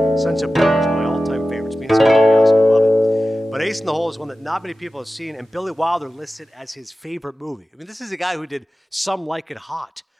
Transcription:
0.00 0.54 E2 medium
0.00 0.58 A3 soft
0.00 0.60 C#4 medium
0.55 1.82 E2 medium
0.55 1.83 G#3 soft
0.61 1.85 D4 soft
1.89 6.47 A2 soft
2.00 6.57 C#4 soft
2.05 6.63 E4 soft
2.10 6.67 A4 soft
2.15 6.73 C#5 soft

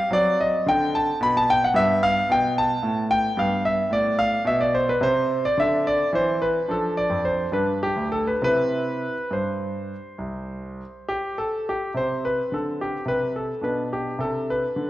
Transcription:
0.11 0.55 F#3 medium
0.11 1.71 C4 soft
0.11 0.40 D5 loud
0.41 0.67 D#5 medium
0.67 1.10 D3 medium
0.67 0.95 G5 loud
0.95 1.18 A5 medium
1.21 1.64 B2 medium
1.21 1.35 B5 loud
1.37 1.49 A5 loud
1.50 1.63 G5 loud
1.64 1.77 F#5 medium
1.74 2.18 G2 medium
1.74 3.33 B3 soft
1.74 1.99 E5 loud
2.03 2.30 F5 loud
2.29 2.73 B2 medium
2.29 2.54 G5 loud
2.58 3.03 A5 medium
2.83 3.27 A2 medium
3.11 3.38 G5 loud
3.37 3.81 G2 medium
3.37 4.97 B3 soft
3.37 3.62 F5 medium
3.65 3.92 E5 medium
3.91 4.34 A2 medium
3.91 4.15 D5 medium
4.19 4.42 F5 medium
4.45 4.90 B2 medium
4.45 4.60 E5 medium
4.61 4.74 D5 medium
4.74 4.88 C5 medium
4.89 5.02 B4 medium
5.01 5.45 C3 medium
5.01 6.63 C4 soft
5.01 5.43 C5 loud
5.45 5.58 D5 medium
5.57 6.02 D3 medium
5.57 5.86 E5 medium
5.87 6.10 D5 medium
6.13 6.57 E3 medium
6.13 6.42 C5 medium
6.42 6.69 B4 medium
6.68 7.02 F3 soft
6.68 7.49 D4 soft
6.68 6.93 A4 medium
6.97 7.25 D5 medium
7.10 7.44 F2 medium
7.25 7.49 C5 medium
7.52 7.87 G2 medium
7.52 8.37 D4 soft
7.52 7.78 B4 medium
7.83 8.07 G4 medium
7.96 8.32 D2 soft
8.12 8.26 A4 medium
8.27 8.42 B4 medium
8.42 9.04 C3 medium
8.42 9.13 C4 soft
8.42 9.13 E4 soft
8.42 9.32 B4 loud
9.31 9.92 G2 soft
9.31 11.67 C5 medium
10.18 10.80 C2 soft
11.09 11.37 G4 medium
11.38 11.67 A4 medium
11.69 11.92 G4 medium
11.94 12.40 C3 soft
11.94 13.58 C4 soft
11.94 12.24 C5 medium
12.25 12.52 B4 medium
12.52 12.96 D3 soft
12.52 12.80 A4 medium
12.81 13.04 G4 medium
13.05 13.50 C3 soft
13.05 13.31 B4 medium
13.36 13.59 A4 medium
13.61 14.08 B2 soft
13.61 14.89 D4 soft
13.61 13.87 B4 medium
13.92 14.20 G4 medium
14.18 14.64 C3 soft
14.18 14.48 A4 medium
14.50 14.89 B4 medium
14.76 14.89 D3 soft

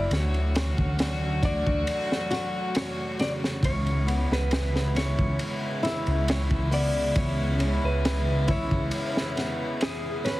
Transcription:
0.00 0.10 E4 loud
0.00 0.13 D5 medium
0.09 0.73 D2 medium
0.09 3.59 F#3 medium
0.09 3.59 A3 medium
0.09 3.59 F#4 loud
0.09 snare soft
0.09 ride medium
0.13 1.45 C#5 medium
0.34 ride soft
0.54 1.38 C#4 medium
0.54 snare loud
0.54 ride medium
0.78 1.62 D2 medium
0.78 kick medium
0.99 snare loud
0.99 ride medium
1.42 1.84 D4 medium
1.42 2.76 D5 loud
1.42 kick medium
1.42 ride medium
1.67 1.85 D2 medium
1.67 kick medium
1.87 ride medium
2.12 snare medium
2.31 3.15 F#4 loud
2.31 snare soft
2.31 ride medium
2.75 3.20 C#5 medium
2.75 snare loud
2.75 ride medium
3.19 3.63 C#3 medium
3.19 3.32 D5 loud
3.19 snare medium
3.19 ride medium
3.44 snare medium
3.62 4.26 C#2 loud
3.62 10.39 C#3 medium
3.62 10.39 G#3 medium
3.62 10.39 B3 medium
3.62 10.39 E4 medium
3.62 4.33 C#5 medium
3.62 kick loud
3.62 ride medium
3.87 ride soft
4.07 4.91 B3 medium
4.07 ride medium
4.31 5.14 C#2 loud
4.31 4.99 B4 loud
4.31 snare medium
4.51 snare loud
4.51 ride medium
4.76 snare soft
4.95 5.37 C#4 medium
4.95 6.29 C#5 loud
4.95 snare soft
4.95 ride medium
5.19 5.37 C#2 medium
5.19 kick medium
5.39 ride medium
5.83 6.67 E4 loud
5.83 snare soft
5.83 ride medium
6.07 7.12 C#2 medium
6.07 ride soft
6.28 6.42 C#5 loud
6.28 snare loud
6.28 ride medium
6.51 kick loud
6.71 7.56 B3 medium
6.71 7.17 D5 loud
6.71 open hi-hat medium
7.16 7.79 C#2 medium
7.16 7.86 C#5 loud
7.16 kick loud
7.16 ride medium
7.59 8.02 C#4 medium
7.59 ride medium
7.84 8.67 C#2 medium
7.84 8.51 B4 loud
8.05 snare loud
8.05 ride loud
8.48 9.32 E4 loud
8.48 9.78 C#5 loud
8.48 kick loud
8.48 ride medium
8.71 8.90 C#2 medium
8.71 kick medium
8.91 ride loud
9.17 snare medium
9.36 10.20 B3 medium
9.36 snare soft
9.36 ride medium
9.81 10.27 G#4 medium
9.81 snare loud
9.81 ride medium
10.24 10.39 C#4 medium
10.24 10.39 B4 loud
10.24 snare medium
10.24 ride medium

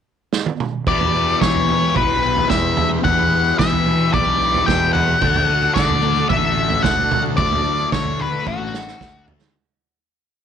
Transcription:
0.33 snare medium
0.46 high tom medium
0.60 mid tom medium
0.86 1.33 E2 medium
0.86 3.04 E2 medium
0.86 3.05 B2 medium
0.86 5.19 E3 medium
0.86 3.05 E3 medium
0.86 5.19 G3 medium
0.86 5.19 B3 soft
0.86 5.19 G4 soft
0.86 5.18 B4 medium
0.86 1.41 D5 medium
0.86 kick loud
0.86 floor tom medium
1.01 floor tom medium
1.41 1.88 E3 medium
1.41 1.96 C#5 medium
1.41 kick medium
1.41 snare medium
1.41 mid tom medium
1.55 floor tom medium
1.69 floor tom medium
1.96 2.42 B1 medium
1.96 2.47 B4 medium
1.96 kick loud
1.96 floor tom medium
2.36 floor tom medium
2.50 2.96 E2 medium
2.50 2.88 E5 medium
2.50 kick medium
2.50 snare medium
2.50 mid tom medium
2.77 floor tom medium
2.77 mid tom medium
3.04 3.51 E2 medium
3.04 5.21 E2 medium
3.04 5.22 B2 medium
3.04 5.22 E3 medium
3.04 3.55 F#5 medium
3.04 kick loud
3.04 floor tom medium
3.19 floor tom medium
3.59 4.05 E3 medium
3.59 4.10 E5 medium
3.59 kick loud
3.59 snare medium
3.59 mid tom medium
3.73 floor tom medium
3.86 floor tom medium
4.14 4.59 B1 medium
4.14 4.64 D5 medium
4.14 kick medium
4.14 floor tom medium
4.54 floor tom medium
4.66 5.14 E2 medium
4.66 4.93 G5 medium
4.66 kick medium
4.66 snare medium
4.66 mid tom medium
4.93 5.72 F#5 medium
4.93 floor tom medium
4.93 mid tom medium
5.21 5.68 D2 loud
5.21 9.51 D3 medium
5.21 7.37 D3 medium
5.21 9.52 F#3 medium
5.21 9.52 A3 soft
5.21 7.39 A3 loud
5.21 7.40 D4 medium
5.21 7.37 F#4 medium
5.21 9.52 A4 medium
5.21 kick loud
5.21 floor tom medium
5.21 low conga medium
5.36 floor tom medium
5.62 high conga medium
5.74 6.22 D3 medium
5.74 6.29 D5 medium
5.74 kick medium
5.74 snare medium
5.74 mid tom medium
5.89 floor tom medium
6.02 floor tom medium
6.02 low conga medium
6.16 high conga medium
6.29 6.76 A1 medium
6.29 6.86 E5 medium
6.29 kick medium
6.29 floor tom medium
6.70 floor tom medium
6.83 7.30 D2 medium
6.83 7.21 F#5 medium
6.83 kick loud
6.83 snare medium
6.83 mid tom medium
7.11 floor tom medium
7.11 mid tom medium
7.11 low conga medium
7.26 high conga medium
7.37 7.84 D2 medium
7.37 9.53 D3 medium
7.37 9.54 A3 medium
7.37 9.55 D4 medium
7.37 9.53 E4 soft
7.37 7.88 D5 medium
7.37 kick loud
7.37 floor tom medium
7.37 low conga medium
7.52 floor tom medium
7.80 high conga medium
7.92 8.38 D3 medium
7.92 8.21 C#5 medium
7.92 kick medium
7.92 snare medium
7.92 mid tom medium
8.05 floor tom medium
8.19 8.45 B4 medium
8.19 floor tom medium
8.19 high conga medium
8.19 low conga medium
8.34 high conga medium
8.47 8.93 A1 medium
8.47 9.25 F#4 medium
8.47 kick medium
8.74 snare medium
8.88 snare soft
9.01 9.47 D2 medium
9.01 kick loud
9.01 snare medium
9.28 floor tom medium
9.28 low conga medium
9.42 snare medium
9.42 high conga medium

